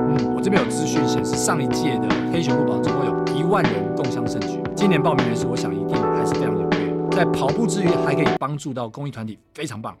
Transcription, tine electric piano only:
0, 0, Header, 1, 2, 480
1, 0, Start_track
1, 0, Key_signature, 1, "minor"
1, 0, Tempo, 769231
1, 1787, Time_signature, 4, 2, 24, 8
1, 5222, End_track
2, 0, Start_track
2, 0, Title_t, "Tine electric piano"
2, 0, Program_c, 0, 4
2, 0, Control_c, 0, 64, 127
2, 0, Note_on_c, 0, 47, 112
2, 0, Note_on_c, 0, 59, 102
2, 0, Note_on_c, 0, 63, 92
2, 0, Note_on_c, 0, 69, 122
2, 518, Note_off_c, 0, 47, 0
2, 524, Note_off_c, 0, 59, 0
2, 529, Note_off_c, 0, 63, 0
2, 535, Note_off_c, 0, 69, 0
2, 570, Note_on_c, 0, 47, 70
2, 582, Note_on_c, 0, 59, 71
2, 591, Note_on_c, 0, 63, 68
2, 603, Note_on_c, 0, 69, 91
2, 1018, Note_off_c, 0, 47, 0
2, 1024, Note_off_c, 0, 59, 0
2, 1029, Note_off_c, 0, 63, 0
2, 1035, Note_off_c, 0, 69, 0
2, 1047, Note_on_c, 0, 47, 79
2, 1058, Note_on_c, 0, 59, 71
2, 1068, Note_on_c, 0, 63, 77
2, 1080, Note_on_c, 0, 66, 84
2, 1497, Note_off_c, 0, 47, 0
2, 1502, Note_off_c, 0, 59, 0
2, 1507, Note_off_c, 0, 63, 0
2, 1513, Note_off_c, 0, 66, 0
2, 1529, Note_on_c, 0, 47, 80
2, 1540, Note_on_c, 0, 59, 77
2, 1551, Note_on_c, 0, 63, 85
2, 1561, Note_on_c, 0, 71, 95
2, 1758, Note_off_c, 0, 47, 0
2, 1763, Note_off_c, 0, 59, 0
2, 1769, Note_off_c, 0, 63, 0
2, 1771, Note_on_c, 0, 52, 93
2, 1774, Note_off_c, 0, 71, 0
2, 1782, Note_on_c, 0, 62, 92
2, 1793, Note_on_c, 0, 66, 96
2, 1794, Control_c, 0, 64, 0
2, 1804, Note_on_c, 0, 67, 116
2, 1891, Control_c, 0, 64, 127
2, 2659, Note_off_c, 0, 52, 0
2, 2664, Note_off_c, 0, 62, 0
2, 2670, Note_off_c, 0, 66, 0
2, 2675, Note_off_c, 0, 67, 0
2, 2979, Note_on_c, 0, 52, 82
2, 2989, Note_on_c, 0, 62, 74
2, 3002, Note_on_c, 0, 66, 70
2, 3012, Note_on_c, 0, 67, 90
2, 3643, Note_off_c, 0, 52, 0
2, 3648, Note_off_c, 0, 62, 0
2, 3654, Note_off_c, 0, 66, 0
2, 3659, Note_off_c, 0, 67, 0
2, 3689, Note_on_c, 0, 52, 99
2, 3699, Note_on_c, 0, 62, 93
2, 3710, Note_on_c, 0, 66, 98
2, 3721, Note_on_c, 0, 68, 96
2, 3761, Note_on_c, 0, 69, 122
2, 3765, Note_off_c, 0, 68, 0
2, 4358, Note_off_c, 0, 52, 0
2, 4363, Note_off_c, 0, 62, 0
2, 4368, Note_off_c, 0, 66, 0
2, 4394, Note_off_c, 0, 69, 0
2, 4412, Note_on_c, 0, 52, 76
2, 4423, Note_on_c, 0, 62, 66
2, 4433, Note_on_c, 0, 66, 68
2, 4444, Note_on_c, 0, 67, 86
2, 4859, Note_off_c, 0, 52, 0
2, 4865, Note_off_c, 0, 62, 0
2, 4870, Note_off_c, 0, 66, 0
2, 4875, Note_off_c, 0, 67, 0
2, 4894, Note_on_c, 0, 52, 77
2, 4905, Note_on_c, 0, 62, 66
2, 4909, Note_on_c, 0, 76, 65
2, 4914, Note_on_c, 0, 66, 65
2, 4926, Note_on_c, 0, 67, 91
2, 5131, Note_off_c, 0, 76, 0
2, 5153, Note_on_c, 0, 78, 67
2, 5222, Note_off_c, 0, 52, 0
2, 5222, Note_off_c, 0, 62, 0
2, 5222, Note_off_c, 0, 66, 0
2, 5222, Note_off_c, 0, 67, 0
2, 5222, Note_off_c, 0, 78, 0
2, 5222, End_track
0, 0, End_of_file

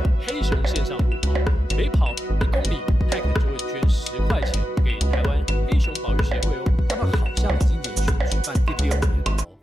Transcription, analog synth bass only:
0, 0, Header, 1, 2, 480
1, 0, Start_track
1, 0, Tempo, 472441
1, 50, Time_signature, 4, 2, 24, 8
1, 9608, End_track
2, 0, Start_track
2, 0, Title_t, "Analog synth bass"
2, 0, Program_c, 0, 38
2, 49, Note_on_c, 0, 37, 99
2, 139, Note_off_c, 0, 37, 0
2, 416, Note_on_c, 0, 32, 96
2, 655, Note_on_c, 0, 35, 84
2, 671, Note_off_c, 0, 32, 0
2, 736, Note_off_c, 0, 35, 0
2, 770, Note_on_c, 0, 32, 79
2, 859, Note_off_c, 0, 32, 0
2, 1250, Note_on_c, 0, 37, 97
2, 1677, Note_off_c, 0, 37, 0
2, 1730, Note_on_c, 0, 32, 92
2, 1903, Note_off_c, 0, 32, 0
2, 1970, Note_on_c, 0, 37, 95
2, 2059, Note_off_c, 0, 37, 0
2, 2336, Note_on_c, 0, 32, 94
2, 2576, Note_on_c, 0, 35, 87
2, 2591, Note_off_c, 0, 32, 0
2, 2657, Note_off_c, 0, 35, 0
2, 2690, Note_on_c, 0, 32, 81
2, 2779, Note_off_c, 0, 32, 0
2, 2930, Note_on_c, 0, 32, 102
2, 3019, Note_off_c, 0, 32, 0
2, 3296, Note_on_c, 0, 37, 94
2, 3376, Note_off_c, 0, 37, 0
2, 3890, Note_on_c, 0, 37, 100
2, 3979, Note_off_c, 0, 37, 0
2, 4256, Note_on_c, 0, 32, 97
2, 4495, Note_on_c, 0, 35, 84
2, 4511, Note_off_c, 0, 32, 0
2, 4576, Note_off_c, 0, 35, 0
2, 4610, Note_on_c, 0, 32, 83
2, 4699, Note_off_c, 0, 32, 0
2, 5090, Note_on_c, 0, 37, 99
2, 5516, Note_off_c, 0, 37, 0
2, 5570, Note_on_c, 0, 32, 89
2, 5743, Note_off_c, 0, 32, 0
2, 5809, Note_on_c, 0, 37, 98
2, 5899, Note_off_c, 0, 37, 0
2, 6176, Note_on_c, 0, 32, 94
2, 6415, Note_on_c, 0, 35, 84
2, 6431, Note_off_c, 0, 32, 0
2, 6496, Note_off_c, 0, 35, 0
2, 6530, Note_on_c, 0, 32, 80
2, 6619, Note_off_c, 0, 32, 0
2, 6770, Note_on_c, 0, 32, 100
2, 6859, Note_off_c, 0, 32, 0
2, 7136, Note_on_c, 0, 42, 101
2, 7217, Note_off_c, 0, 42, 0
2, 7490, Note_on_c, 0, 35, 104
2, 7579, Note_off_c, 0, 35, 0
2, 7615, Note_on_c, 0, 37, 98
2, 7696, Note_off_c, 0, 37, 0
2, 7730, Note_on_c, 0, 37, 97
2, 7819, Note_off_c, 0, 37, 0
2, 8096, Note_on_c, 0, 32, 96
2, 8336, Note_on_c, 0, 35, 85
2, 8351, Note_off_c, 0, 32, 0
2, 8417, Note_off_c, 0, 35, 0
2, 8450, Note_on_c, 0, 32, 82
2, 8539, Note_off_c, 0, 32, 0
2, 8930, Note_on_c, 0, 37, 97
2, 9356, Note_off_c, 0, 37, 0
2, 9409, Note_on_c, 0, 32, 96
2, 9583, Note_off_c, 0, 32, 0
2, 9608, End_track
0, 0, End_of_file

